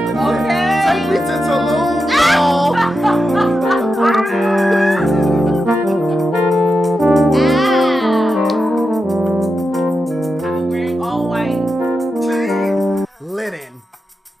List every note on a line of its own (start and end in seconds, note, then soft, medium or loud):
0.00 0.15 A#1 soft
0.00 0.51 A#3 soft
0.00 0.13 A#4 medium
0.12 0.48 D2 soft
0.12 0.78 A#3 soft
0.12 0.82 D#4 medium
0.12 0.86 G5 soft
0.48 0.82 D#2 soft
0.82 1.18 F2 soft
0.82 1.85 A#3 soft
0.82 2.25 D4 soft
0.82 2.57 F4 medium
0.82 2.25 F5 soft
1.19 1.53 D#2 soft
1.54 1.88 D2 soft
1.88 2.24 D#2 soft
1.88 2.26 D#3 soft
2.24 2.59 F2 soft
2.24 2.97 F3 medium
2.24 2.62 C4 soft
2.24 2.62 F5 soft
2.60 2.94 F1 soft
2.94 3.52 A#1 medium
2.94 3.30 D4 medium
2.94 3.59 F4 medium
3.29 3.83 C4 medium
3.62 3.80 F4 soft
3.62 4.32 G4 medium
3.62 3.80 A#4 soft
3.81 3.96 A3 medium
3.97 4.13 A#3 medium
4.14 4.22 A3 medium
4.31 5.00 G3 medium
4.31 4.98 F4 medium
4.31 4.47 F4 soft
4.31 4.47 A#4 soft
4.98 5.55 D2 medium
4.98 5.65 F3 medium
4.98 5.64 G4 medium
5.65 5.73 A#3 medium
5.65 6.31 F4 medium
5.65 5.83 F4 medium
5.65 5.82 A#4 medium
5.83 6.00 G3 medium
5.99 6.34 D#3 medium
6.32 6.99 F3 medium
6.32 6.49 F4 medium
6.32 7.01 A4 medium
6.32 6.49 A#4 medium
6.99 7.56 D#2 medium
6.99 7.35 D4 medium
6.99 7.69 G4 medium
7.33 8.01 C4 medium
7.67 8.03 F4 medium
7.67 7.83 G4 medium
7.67 7.84 C5 medium
8.01 8.36 A3 medium
8.01 9.03 D#4 medium
8.35 8.54 G3 medium
8.35 8.51 G4 medium
8.35 8.51 C5 soft
8.52 8.71 A3 medium
8.69 8.86 A#3 medium
8.87 9.05 A3 medium
9.04 9.61 F2 soft
9.04 9.48 G3 medium
9.04 10.73 C4 medium
9.73 10.05 F3 medium
9.73 9.89 A#4 soft
9.73 9.89 C5 soft
10.07 10.44 D#3 medium
10.41 10.99 F2 soft
10.41 11.12 F3 medium
10.41 10.57 A4 soft
10.41 10.58 C5 soft
11.10 11.68 A#1 soft
11.10 11.46 D4 medium
11.44 12.12 C4 medium
11.80 12.16 F4 soft
11.80 11.96 F4 soft
11.80 11.96 A#4 soft
12.12 12.49 A#3 medium
12.12 12.51 D#4 soft
12.47 13.05 G3 medium
12.47 13.05 D4 medium
12.47 12.65 F4 soft
12.47 12.64 A#4 soft